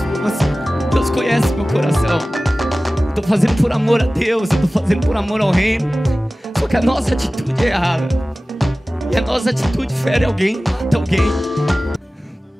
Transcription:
Already playing: D2 C3 F3 C4 D4 E4 F4 G4 F6
0.15 muted clean electric guitar stroke, closed hi-hat
0.29 A3, closed hi-hat
0.41 D3 C4, kick, snare, clap, closed hi-hat
0.54 closed hi-hat
0.66 F2 D6, muted clean electric guitar stroke, closed hi-hat
0.80 D#2 C4, closed hi-hat
0.91 D2 C4 D4 E4 F4 G4 A4 C6, kick, closed hi-hat
1.06 muted clean electric guitar stroke, closed hi-hat
1.18 D4, closed hi-hat
1.31 D3, closed hi-hat
1.43 C4, kick, snare, clap, closed hi-hat
1.57 D2
1.69 D3, muted clean electric guitar stroke, closed hi-hat
1.82 D4, closed hi-hat
1.95 A2 F4 D6, kick, clap, closed hi-hat
2.08 F6, clap, closed hi-hat
2.20 muted clean electric guitar stroke, clap, closed hi-hat
2.33 D4 A6, clap, closed hi-hat
2.46 F6, muted clean electric guitar stroke, kick, clap, closed hi-hat
2.59 D2 C4 D6, clap, closed hi-hat
2.71 E2 D4, clap, open hi-hat
2.85 D#2, clap, closed hi-hat
2.97 D2 D4, kick, closed hi-hat
3.11 muted clean electric guitar stroke
3.23 G3, closed hi-hat
3.36 D3, closed hi-hat
3.48 A3, kick, snare, clap, closed hi-hat
3.62 D2
3.74 D3, muted clean electric guitar stroke, closed hi-hat
3.88 C4, closed hi-hat
4.00 D2 C4, kick, closed hi-hat
4.25 muted clean electric guitar stroke, closed hi-hat
4.39 A3, closed hi-hat
4.51 D3 C4, kick, snare, clap, closed hi-hat
4.64 closed hi-hat
4.77 F2, muted clean electric guitar stroke, closed hi-hat
4.90 D#2 C4, closed hi-hat
5.02 D2 D4, kick, closed hi-hat
5.16 muted clean electric guitar stroke
5.28 G3, closed hi-hat
5.41 D3, closed hi-hat
5.53 A3, kick, snare, clap, closed hi-hat
5.68 D2
5.79 D3, muted clean electric guitar stroke, closed hi-hat
5.93 C4, closed hi-hat
6.05 A2 C4, kick, closed hi-hat
6.31 muted clean electric guitar stroke, closed hi-hat
6.44 A3, closed hi-hat
6.56 muted clean electric guitar stroke, kick, snare, clap, closed hi-hat
6.70 D2 C4, closed hi-hat
6.82 D2 D4, closed hi-hat
6.95 C#2, closed hi-hat
7.08 C2 C4, kick, closed hi-hat
7.22 muted clean electric guitar stroke
7.33 A3, closed hi-hat
7.46 C3, closed hi-hat
7.59 A#3, kick, snare, clap, closed hi-hat
7.73 C2
7.85 C3, muted clean electric guitar stroke, closed hi-hat
7.98 C4, closed hi-hat
8.10 D2 C4, kick, closed hi-hat
8.36 muted clean electric guitar stroke, closed hi-hat
8.49 A#3, closed hi-hat
8.61 C3 D4, kick, snare, clap, closed hi-hat
8.75 closed hi-hat
8.87 E2, muted clean electric guitar stroke, closed hi-hat
9.01 C#2 D4, closed hi-hat
9.13 C2 C4, kick, closed hi-hat
9.26 muted clean electric guitar stroke, closed hi-hat
9.38 A3, closed hi-hat
9.51 C3, closed hi-hat
9.63 A#3, kick, snare, clap, closed hi-hat
9.78 C2
9.89 C3, muted clean electric guitar stroke, closed hi-hat
10.03 C4, closed hi-hat
10.15 G2 C4, kick, closed hi-hat
10.29 closed hi-hat
10.41 muted clean electric guitar stroke, closed hi-hat
10.54 A#3, closed hi-hat
10.66 muted clean electric guitar stroke, kick, snare, clap, closed hi-hat
10.80 C2 C4, closed hi-hat
10.91 E2 D4, closed hi-hat
11.06 D#2, closed hi-hat
11.17 D2 C3 F3 C4 D4 E4 F4 A4 D6, kick, closed hi-hat, crash
11.31 closed hi-hat
11.44 closed hi-hat
11.57 D3, closed hi-hat
11.69 F6, kick, snare, clap, closed hi-hat
11.83 D2

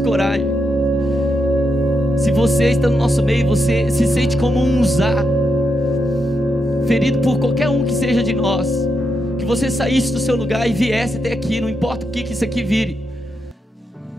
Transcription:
Already playing: C#2 C#3 A#3 F4 C5 C#5
12.90 C#2 C#3 C#4 E4

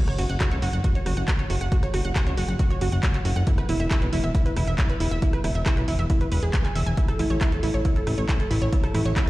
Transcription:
0.08 C#5, cross-stick, closed hi-hat
0.18 F#1 F#4, open hi-hat
0.29 F#1 F#5, closed hi-hat
0.40 F#4, kick, cross-stick, clap, closed hi-hat
0.51 C#2 C#5, closed hi-hat
0.62 F#1 F#4, open hi-hat
0.73 F#1 F#5, closed hi-hat
0.84 F#4, kick, closed hi-hat
0.95 C#5, closed hi-hat
1.06 F#1 F#4, cross-stick, open hi-hat
1.17 F#1 F#5, closed hi-hat
1.28 F#4, kick, clap, closed hi-hat
1.39 C#5, closed hi-hat
1.50 F#1 F#4, open hi-hat
1.61 F#1 F#5, closed hi-hat
1.72 F#4, kick, closed hi-hat
1.83 C#5, cross-stick, closed hi-hat
1.94 F#1 F#4, cross-stick, open hi-hat
2.05 F#1 F#5, closed hi-hat
2.16 F#4, kick, cross-stick, clap, closed hi-hat
2.27 C#2 C#5, closed hi-hat
2.37 F#1 F#4, open hi-hat
2.48 F#1 F#5, closed hi-hat
2.59 F#4, kick, closed hi-hat
2.70 C#5, closed hi-hat
2.81 F#1 F#4, open hi-hat
2.92 F#1 F#5, closed hi-hat
3.03 F#4, kick, clap, closed hi-hat
3.14 C#5, clap, closed hi-hat
3.25 F#1 F#4, open hi-hat
3.36 F#1 F#5, closed hi-hat
3.47 E4, kick, closed hi-hat
3.58 B4, cross-stick, closed hi-hat
3.69 E1 E4, open hi-hat
3.80 E1 E5, closed hi-hat
3.91 E4, kick, cross-stick, clap, closed hi-hat
4.02 B1 B4, closed hi-hat
4.13 E1 E4, open hi-hat
4.24 E1 E5, closed hi-hat
4.35 E4, kick, closed hi-hat
4.46 B4, closed hi-hat
4.56 E1 E4, cross-stick, open hi-hat
4.67 E1 E5, closed hi-hat
4.78 E4, kick, clap, closed hi-hat
4.89 B4, closed hi-hat
5.00 E1 E4, open hi-hat
5.11 E1 E5
5.22 E4, kick, closed hi-hat
5.33 B4, cross-stick, closed hi-hat
5.44 E1 E4, cross-stick, open hi-hat
5.55 E1 E5, closed hi-hat
5.66 E4, kick, cross-stick, clap, closed hi-hat
5.77 B1 B4, closed hi-hat
5.88 E1 E4, open hi-hat
5.99 E1 E5, closed hi-hat
6.10 E4, kick, closed hi-hat
6.21 B4, closed hi-hat
6.32 E1 B4, open hi-hat
6.43 E1 G#4, closed hi-hat
6.54 G#4, kick, clap, closed hi-hat
6.64 G#5, clap, closed hi-hat
6.75 E1 E5, open hi-hat
6.86 E1 G#5, closed hi-hat
6.97 E4, kick, closed hi-hat
7.08 A4, cross-stick, closed hi-hat
7.19 A1 E4, open hi-hat
7.30 A1 C#5, closed hi-hat
7.41 E4, kick, cross-stick, clap, closed hi-hat
7.52 E2 A4, closed hi-hat
7.63 A1 E4, open hi-hat
7.74 A1 C#5
7.85 E4, kick, closed hi-hat
7.96 A4, closed hi-hat
8.07 A1 E4, cross-stick, open hi-hat
8.18 A1 C#5, closed hi-hat
8.29 E4, kick, clap, closed hi-hat
8.40 A4, closed hi-hat
8.51 A1 E4, open hi-hat
8.62 A1 C#5
8.72 E4, kick, closed hi-hat
8.83 A4, cross-stick, closed hi-hat
8.94 A1 E4, cross-stick, open hi-hat
9.05 A1 C#5, closed hi-hat
9.16 E4, kick, cross-stick, clap, closed hi-hat

